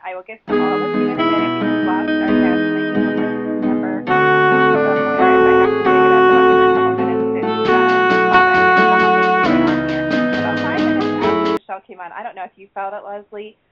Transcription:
0.48 upright bass E2, nylon-string guitar E3 G#3 B3 D#4
0.52 alto saxophone G#4
0.93 nylon-string guitar G#3 B3 D#4
1.15 upright bass B1, alto saxophone E4
1.38 upright bass B1, nylon-string guitar B2
1.60 nylon-string guitar G#3 B3 D#4, alto saxophone D#4
1.83 upright bass B1
2.07 alto saxophone D#4
2.28 upright bass E2, nylon-string guitar E3 G#3 B3 D#4
2.95 upright bass B1, nylon-string guitar G#3 B3 D#4
3.17 upright bass B1, nylon-string guitar B2
3.62 upright bass D#2, nylon-string guitar G#3 B3 D#4
4.07 upright bass D2, nylon-string guitar D3 A3 C4 F#4, alto saxophone F#4
4.51 nylon-string guitar A3 C4 F#4
4.73 upright bass A1, alto saxophone D4
4.96 upright bass A1, nylon-string guitar A2
5.18 nylon-string guitar A3 C4 F#4, alto saxophone F#4
5.40 upright bass A1
5.65 alto saxophone G#4
5.85 upright bass D2, nylon-string guitar D3 A3 C4 F#4, alto saxophone F#4
6.30 nylon-string guitar A3 C4 F#4
6.52 upright bass A1
6.74 upright bass A1, nylon-string guitar A2
6.97 nylon-string guitar A3 C4 F#4
7.20 upright bass A1
7.42 nylon-string guitar A3 E4 F#4, alto saxophone A4
7.65 upright bass B1, nylon-string guitar B2, alto saxophone F#4, kick, snare
7.88 snare
8.10 nylon-string guitar F#3 A3 E4, cross-stick, snare
8.32 upright bass F#2, alto saxophone F#4, kick, snare
8.54 upright bass F#2, nylon-string guitar F#2 F#3 A3 E4, kick, snare
8.76 nylon-string guitar F#3 A3 E4, cross-stick, snare
8.98 upright bass F#2, snare
9.21 kick, snare
9.43 upright bass C#2, nylon-string guitar C#3 E3 B3 D#4, alto saxophone E4, kick, cross-stick, snare
9.66 nylon-string guitar E3 B3 D#4, alto saxophone D#4, snare
9.88 snare
10.11 upright bass G#1, nylon-string guitar E3 B3 D#4, kick, cross-stick, snare
10.32 upright bass G#1, nylon-string guitar G#2, kick, snare
10.56 snare
10.77 upright bass G#1, nylon-string guitar E3 B3 D#4, cross-stick, snare
11.00 alto saxophone G#4, kick, snare
11.21 upright bass F#2, nylon-string guitar F#3 A3 E4 G#4, alto saxophone E4, kick, snare
11.45 snare

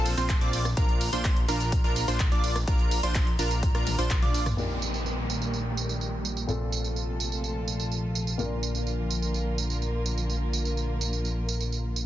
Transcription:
Already playing: analog synth bass A#1, supersaw synth C4 F4 A4, digital synth lead A5
0.06 open hi-hat, ride, tambourine
0.17 analog synth bass A#1, supersaw synth C4 F4 C5, digital synth lead C6, closed hi-hat, tambourine
0.29 kick, clap, closed hi-hat, ride, tambourine
0.41 analog synth bass A#1, supersaw synth C4 F4 D5, digital synth lead D6, closed hi-hat
0.53 open hi-hat, ride, tambourine
0.65 cross-stick, closed hi-hat, tambourine
0.77 analog synth bass A#1, supersaw synth D4 F4 A#4, digital synth lead A#5, kick, closed hi-hat, ride, tambourine
0.89 closed hi-hat
1.01 open hi-hat, ride, tambourine
1.13 analog synth bass A#1, supersaw synth D4 F4 C5, digital synth lead C6, closed hi-hat, tambourine
1.25 kick, clap, closed hi-hat, ride, tambourine
1.37 closed hi-hat
1.48 analog synth bass A#1, supersaw synth D4 F4 A#4, digital synth lead A#5, open hi-hat, ride, tambourine
1.60 closed hi-hat, tambourine
1.72 kick, closed hi-hat, ride, tambourine
1.84 analog synth bass A#1, supersaw synth D4 F4 A#4, digital synth lead A#5, closed hi-hat
1.96 open hi-hat, ride, tambourine
2.08 analog synth bass A#1, supersaw synth D4 F4 C5, digital synth lead C6, closed hi-hat, tambourine
2.20 kick, clap, closed hi-hat, ride, tambourine
2.32 analog synth bass A#1, supersaw synth D4 F4 D5, digital synth lead D6, closed hi-hat
2.44 open hi-hat, ride, tambourine
2.56 cross-stick, closed hi-hat, tambourine
2.68 analog synth bass A#1, supersaw synth D4 F4 A#4, digital synth lead A#5, kick, closed hi-hat, ride, tambourine
2.79 closed hi-hat
2.91 open hi-hat, ride, tambourine
3.03 analog synth bass A#1, supersaw synth D4 F4 C5, digital synth lead C6, closed hi-hat, tambourine
3.15 kick, clap, closed hi-hat, ride, tambourine
3.27 closed hi-hat
3.39 analog synth bass A#1, supersaw synth D4 F4 A#4, digital synth lead A#5, open hi-hat, ride, tambourine
3.51 closed hi-hat, tambourine
3.63 kick, closed hi-hat, ride, tambourine
3.75 analog synth bass A#1, supersaw synth D4 F4 A#4, digital synth lead A#5, cross-stick, closed hi-hat
3.87 open hi-hat, high tom, ride, tambourine
3.99 analog synth bass A#1, supersaw synth D4 F4 C5, digital synth lead C6, closed hi-hat, tambourine
4.10 kick, clap, closed hi-hat, mid tom, ride, tambourine
4.22 analog synth bass A#1, supersaw synth D4 F4 D5, digital synth lead D6, closed hi-hat, mid tom
4.34 open hi-hat, ride, tambourine
4.46 cross-stick, closed hi-hat, mid tom, tambourine
4.57 analog synth bass A#1, grand piano A#2 A#3 D#4 G4 A#4, string section D#3 G3 A#3 G4 A#4, tambourine, downlifter
4.82 tambourine
4.94 tambourine
5.06 tambourine
5.30 tambourine
5.42 tambourine
5.54 tambourine
5.77 tambourine
5.89 tambourine
6.01 tambourine
6.25 tambourine
6.37 tambourine
6.47 analog synth bass A#1, grand piano A#2 A3 C4 F4 A4, string section C3 F3 A3 F4 A4, tambourine
6.72 tambourine
6.84 tambourine
6.96 tambourine
7.20 tambourine
7.32 tambourine
7.44 tambourine
7.68 tambourine
7.80 tambourine
7.91 tambourine
8.15 tambourine
8.27 tambourine
8.38 analog synth bass A#1, grand piano A#2 A#3 D4 F4 A#4, string section D3 A#3 A#4, tambourine
8.63 tambourine
8.75 tambourine
8.87 tambourine
9.10 tambourine
9.22 tambourine
9.34 tambourine
9.58 tambourine
9.70 tambourine
9.82 tambourine
10.06 tambourine
10.18 tambourine
10.30 tambourine
10.53 tambourine
10.65 tambourine
10.77 tambourine
11.01 tambourine
11.13 tambourine
11.25 tambourine
11.49 tambourine
11.61 tambourine
11.72 tambourine
11.96 tambourine

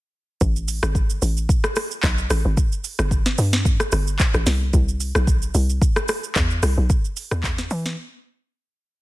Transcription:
0.41 log drum bass A1, kick, shaker
0.56 shaker
0.68 open hi-hat, shaker
0.83 log drum bass G#1, cross-stick, shaker
0.95 kick, shaker
1.10 shaker
1.22 log drum bass A1, open hi-hat, shaker
1.37 shaker
1.49 kick, shaker
1.64 cross-stick, shaker
1.76 cross-stick, open hi-hat, shaker
1.91 shaker
2.03 log drum bass B1, kick, clap, shaker
2.18 shaker
2.30 log drum bass A1, cross-stick, open hi-hat, shaker
2.45 log drum bass G#1
2.57 kick, shaker
2.72 shaker
2.84 open hi-hat, shaker
2.99 log drum bass G1, cross-stick, shaker
3.11 kick, shaker
3.26 snare, shaker
3.38 log drum bass G2, open hi-hat, shaker
3.53 snare, shaker
3.65 kick, shaker
3.80 cross-stick, shaker
3.92 log drum bass G1, cross-stick, open hi-hat, shaker
4.07 shaker
4.19 kick, clap, shaker
4.34 log drum bass A1, cross-stick, shaker
4.46 log drum bass C2, snare, open hi-hat, shaker
4.73 log drum bass C2, kick, shaker
4.88 shaker
5.00 open hi-hat, shaker
5.15 log drum bass B1, cross-stick, shaker
5.27 kick, shaker
5.42 shaker
5.54 log drum bass C2, open hi-hat, shaker
5.69 shaker
5.82 kick, shaker
5.96 cross-stick, shaker
6.08 cross-stick, open hi-hat, shaker
6.24 shaker
6.36 log drum bass E2, kick, clap, shaker
6.50 shaker
6.63 log drum bass C2, cross-stick, open hi-hat, shaker
6.78 log drum bass B1
6.90 kick, shaker
7.05 shaker
7.17 open hi-hat, shaker
7.31 log drum bass E2, cross-stick, shaker
7.43 kick, clap, shaker
7.58 snare, shaker
7.71 log drum bass E3, open hi-hat, shaker
7.86 snare, shaker

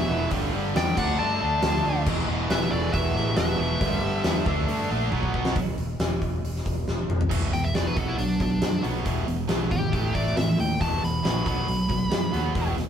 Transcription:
Already playing: distorted electric guitar B2 E3, tonewheel organ E4 B4 F#5, lead electric guitar B4 E5
0.09 fingered electric bass E1, overdriven electric guitar E2 B2 E3
0.30 fingered electric bass G1, overdriven electric guitar G2 D3 G3, tonewheel organ G3 D4 A4, kick, open hi-hat
0.53 fingered electric bass G1, overdriven electric guitar G2 D3 G3
0.74 fingered electric bass E2, overdriven electric guitar G2 D3 G3, lead electric guitar D5 G5, snare, open hi-hat
0.87 snare
0.96 fingered electric bass D2, overdriven electric guitar D3 A3 D4, lead electric guitar D5 F#5, tonewheel organ E5, kick, crash
1.17 fingered electric bass G2, overdriven electric guitar D3 A3 D4, lead electric guitar D5 A5
1.40 fingered electric bass D2, overdriven electric guitar D3 A3 D4
1.62 fingered electric bass D2, overdriven electric guitar D3 A3 D4, snare, open hi-hat
1.84 fingered electric bass D2, overdriven electric guitar D3 A3 D4
2.06 fingered electric bass E1, overdriven electric guitar E2 B2 E3, tonewheel organ E4 B4 F#5, kick, crash
2.28 fingered electric bass E1, overdriven electric guitar E2 B2 E3
2.50 fingered electric bass E1, overdriven electric guitar E2 B2 E3, lead electric guitar B4 E5, snare, open hi-hat
2.70 fingered electric bass E1, overdriven electric guitar E2 B2 E3, lead electric guitar A4 D5
2.93 fingered electric bass E1, overdriven electric guitar E2 B2 E3, lead electric guitar B4 E5, kick, open hi-hat
3.14 fingered electric bass A1, overdriven electric guitar E2 B2 E3, snare
3.36 fingered electric bass E1, overdriven electric guitar E2 B2 E3, lead electric guitar B4 E5, snare, open hi-hat
3.58 fingered electric bass E1, overdriven electric guitar E2 B2 E3
3.80 fingered electric bass G1, overdriven electric guitar G2 D3 G3, tonewheel organ G3 D4 A4, kick, open hi-hat
4.02 fingered electric bass G1, overdriven electric guitar G2 D3 G3
4.24 fingered electric bass E2, overdriven electric guitar G2 D3 G3, snare, open hi-hat
4.46 fingered electric bass D2, overdriven electric guitar D3 A3 D4, tonewheel organ E5, kick
4.67 fingered electric bass G2, overdriven electric guitar D3 A3 D4, open hi-hat
4.89 fingered electric bass A#1, overdriven electric guitar D3 A3 D4
5.12 fingered electric bass B1, overdriven electric guitar B2 F#3 B3, tonewheel organ B3 F#4 B4, kick
5.23 kick
5.34 fingered electric bass B1, overdriven electric guitar B2 F#3 B3, kick
5.45 snare
5.56 fingered electric bass E1, kick, open hi-hat
5.78 fingered electric bass E1, open hi-hat
5.99 fingered electric bass E1, snare, open hi-hat
6.22 fingered electric bass E1, kick, open hi-hat
6.44 fingered electric bass E1, open hi-hat
6.56 snare
6.66 fingered electric bass E1, kick, open hi-hat
6.87 fingered electric bass E1, snare
7.09 fingered electric bass E1, mid tom
7.21 floor tom
7.30 fingered electric bass E1, overdriven electric guitar E2 B2 E3, kick, crash
7.53 fingered electric bass E1, overdriven electric guitar E2 B2, lead electric guitar G5, open hi-hat
7.64 lead electric guitar E5
7.73 fingered electric bass E1, overdriven electric guitar E2 B2 E3, lead electric guitar D5, snare, open hi-hat
7.87 lead electric guitar B4
7.96 fingered electric bass B1, overdriven electric guitar B2 F#3 B3, lead electric guitar A4, kick, open hi-hat
8.08 lead electric guitar E4
8.17 fingered electric bass B1, overdriven electric guitar B2 F#3, lead electric guitar D4, open hi-hat
8.40 fingered electric bass B1, overdriven electric guitar B2 F#3, lead electric guitar D4, kick, open hi-hat
8.60 fingered electric bass F#2, overdriven electric guitar B2 F#3, snare, open hi-hat
8.81 fingered electric bass B1, overdriven electric guitar B2 F#3 B3, open hi-hat
9.04 fingered electric bass E1, overdriven electric guitar E2 B2 E3, kick, open hi-hat
9.26 fingered electric bass E1, overdriven electric guitar E2 B2, open hi-hat
9.48 fingered electric bass B1, overdriven electric guitar E2 B2 E3, snare, open hi-hat
9.70 fingered electric bass G#1, overdriven electric guitar E2 B2, lead electric guitar G4, kick, open hi-hat
9.92 fingered electric bass A1, overdriven electric guitar A2 E3 A3, kick, open hi-hat
10.14 fingered electric bass A1, overdriven electric guitar A2 E3 A3, lead electric guitar D5, kick, open hi-hat
10.27 snare
10.37 fingered electric bass A1, overdriven electric guitar A2 E3, lead electric guitar E5, snare, open hi-hat
10.58 fingered electric bass D#2, overdriven electric guitar A2 E3, lead electric guitar G5, open hi-hat
10.80 fingered electric bass E1, overdriven electric guitar E2 B2 E3, lead electric guitar A5, kick, open hi-hat
11.02 fingered electric bass E1, overdriven electric guitar E2 B2, lead electric guitar B5, snare, open hi-hat
11.23 fingered electric bass A#1, overdriven electric guitar E2 B2 E3, snare, open hi-hat
11.45 fingered electric bass B1, overdriven electric guitar B2 F#3 B3, lead electric guitar B5, kick, open hi-hat
11.67 fingered electric bass B1, overdriven electric guitar B2 F#3, open hi-hat
11.89 fingered electric bass B1, overdriven electric guitar B2 F#3, kick, open hi-hat
12.11 fingered electric bass F#2, overdriven electric guitar B2 F#3, snare, open hi-hat
12.32 fingered electric bass D#2, overdriven electric guitar B2 F#3 B3, open hi-hat
12.55 fingered electric bass E1, overdriven electric guitar E2 B2 E3, kick, open hi-hat
12.76 fingered electric bass E1, overdriven electric guitar E2 B2, snare, open hi-hat

